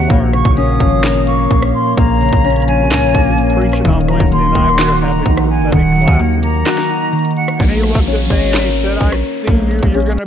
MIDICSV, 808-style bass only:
0, 0, Header, 1, 2, 480
1, 0, Start_track
1, 0, Key_signature, -5, "minor"
1, 0, Tempo, 468750
1, 102, Time_signature, 4, 2, 24, 8
1, 10436, End_track
2, 0, Start_track
2, 0, Title_t, "808-style bass"
2, 0, Program_c, 0, 38
2, 102, Note_on_c, 0, 34, 120
2, 448, Note_off_c, 0, 34, 0
2, 462, Note_on_c, 0, 34, 105
2, 808, Note_off_c, 0, 34, 0
2, 822, Note_on_c, 0, 32, 107
2, 1513, Note_off_c, 0, 32, 0
2, 1543, Note_on_c, 0, 34, 105
2, 1773, Note_off_c, 0, 34, 0
2, 2022, Note_on_c, 0, 34, 119
2, 2368, Note_off_c, 0, 34, 0
2, 2382, Note_on_c, 0, 34, 111
2, 2982, Note_on_c, 0, 37, 100
2, 2998, Note_off_c, 0, 34, 0
2, 3102, Note_on_c, 0, 34, 100
2, 3118, Note_off_c, 0, 37, 0
2, 3216, Note_off_c, 0, 34, 0
2, 3221, Note_on_c, 0, 34, 105
2, 3913, Note_off_c, 0, 34, 0
2, 3942, Note_on_c, 0, 27, 123
2, 4288, Note_off_c, 0, 27, 0
2, 4302, Note_on_c, 0, 27, 107
2, 4648, Note_off_c, 0, 27, 0
2, 4662, Note_on_c, 0, 27, 103
2, 5353, Note_off_c, 0, 27, 0
2, 5383, Note_on_c, 0, 34, 105
2, 5742, Note_on_c, 0, 30, 98
2, 5757, Note_off_c, 0, 34, 0
2, 5856, Note_off_c, 0, 30, 0
2, 5862, Note_on_c, 0, 27, 116
2, 6207, Note_off_c, 0, 27, 0
2, 6222, Note_on_c, 0, 39, 109
2, 6798, Note_off_c, 0, 39, 0
2, 7782, Note_on_c, 0, 34, 122
2, 8127, Note_off_c, 0, 34, 0
2, 8142, Note_on_c, 0, 34, 103
2, 8488, Note_off_c, 0, 34, 0
2, 8502, Note_on_c, 0, 32, 104
2, 9193, Note_off_c, 0, 32, 0
2, 9223, Note_on_c, 0, 34, 102
2, 9453, Note_off_c, 0, 34, 0
2, 9702, Note_on_c, 0, 34, 117
2, 10048, Note_off_c, 0, 34, 0
2, 10062, Note_on_c, 0, 34, 112
2, 10436, Note_off_c, 0, 34, 0
2, 10436, End_track
0, 0, End_of_file